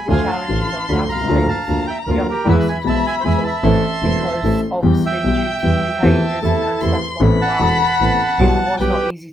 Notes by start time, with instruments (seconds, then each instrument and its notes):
0.08 grand piano D2 D3 F3 A3 F4, double bass D2, string section A3 D4 F4, bandoneon G#5, violin C6
0.12 bandoneon F5
0.29 bandoneon F5 A5
0.48 grand piano A1 A2 D3 F3 A3 F4, double bass A1, string section A3 D4 F4
0.89 grand piano D2 D3 F3 A3 F4, double bass D2, string section A3 D4 F4, bandoneon F5 B5
1.09 double bass C2, bandoneon F5 A#5
1.14 grand piano B1
1.20 grand piano C2
1.24 grand piano C#2, violin A#5
1.28 grand piano D2 D3 F3 A#3 F4, double bass D2, string section A#3 D4 F4
1.48 bandoneon F5 A5
1.68 grand piano D2 D3 F3 A#3 F4, double bass D2, string section A#3 D4 F4
1.87 bandoneon E5 G5
2.07 double bass D2, grand piano D2 D3 F3 A#3 F4, string section A#3 D4 F4, bandoneon F4 A#4
2.29 bandoneon G4 A#4
2.45 grand piano E2 E3 G#3 B3 G#4, double bass E2, string section G#3 B3 E4, bandoneon E5, violin B5
2.50 bandoneon B4
2.69 bandoneon E5 G#5
2.84 grand piano B1 B2 E3 G#3 B3 G#4, double bass B1, string section G#3 B3 E4, bandoneon A5
2.89 bandoneon E5
3.07 bandoneon E5 G#5
3.18 bandoneon C5 E5
3.24 double bass E2, grand piano E2 E3 G#3 B3 G#4, string section G#3 B3 E4, bandoneon E5 G#5
3.44 bandoneon E5 A5
3.63 grand piano A1 A2 E3 A3 C4 A4, double bass A1, string section A3 C4 E4, violin C6
4.03 double bass E1, grand piano E1 E2 E3 A3 C4 A4, string section A3 C4 E4
4.43 double bass A1, grand piano A1 A2 E3 A3 C4 A4, string section A3 C4 E4
4.82 double bass E2, grand piano E2 E3 G3 B3 G4, violin G5
5.06 bandoneon E5 G5
5.24 double bass B1, grand piano B1 B2 E3 G3 B3 G4
5.63 grand piano E2 E3 G3 B3 G4, double bass E2
6.02 grand piano E2 E3 A3 C4 G4, double bass E2, violin A5
6.42 double bass E2, grand piano E2 E3 A3 C4 G4, bandoneon E4 A4
6.81 grand piano E2 E3 A3 C4 G4, double bass E2, violin C6
7.20 grand piano A1 A2 E3 B3 C4 A4, double bass A1, violin B5
7.41 bandoneon F#5 A5
7.59 grand piano E1 E2 E3 B3 C4 A4, double bass E1
8.00 double bass A1, grand piano A1 A2 E3 B3 C4 A4
8.39 double bass B1, grand piano B1 B2 E3 G3 B3 G4, violin A5
8.78 double bass B1, grand piano B1 B2 E3 G3 B3 G4, bandoneon G4 B4, violin G5